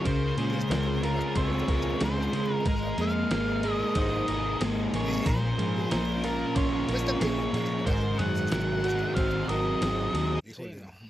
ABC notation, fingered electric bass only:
X:1
M:4/4
L:1/8
Q:1/4=92
K:Ab
V:1 name="Fingered electric bass" clef=bass
D,, B,, D,,2 D,, D,, D,, D, | A,,, F,, A,,,2 A,,, A,,, A,,, =A,,, | B,,, A,, B,,,2 B,,, B,,, B,,, B,, | A,,, _G,, A,,,2 A,,, A,,, A,,, E,, |]